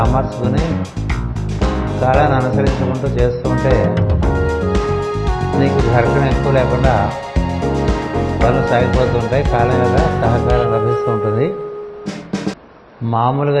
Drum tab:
CC |----------------|----------------|----------------|----------------|
HH |x-xx--xxx-xx-xox|xxxx-xxxx-xx----|xxxx-xxxxxxx-xox|xxxx-xxxxxxx-xox|
CP |----x-------x---|----x-----------|----x-------x---|----x-------x---|
SD |----o------oo---|----o------oo---|----o------oo---|----o------oo---|
T1 |----------------|-------------o--|----------------|----------------|
T2 |----------------|--------------o-|----------------|----------------|
FT |----------------|---------------o|----------------|----------------|
BD |o---o---o---o---|o---o---o---o---|o---o---o---o---|o---o---o---o---|

CC |----------------|x---------------|
HH |xxxx-xxxxxxx-xox|----------------|
CP |----x-------x---|----------------|
SD |----o------oo---|------------o-oo|
T1 |----------------|----------------|
T2 |----------------|----------------|
FT |----------------|----------------|
BD |o---o---o---o---|o---------------|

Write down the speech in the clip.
అమర్చుకుని కాలాన్ని అనుసరించుకుంటూ చేస్తూ ఉంటే నీకు ఘర్షణ ఎక్కువ లేకుండా పనులు సాగిపోతూ ఉంటాయి. కాలం యొక్క సహకారం లభిస్తూ ఉంటుంది. మామూలుగా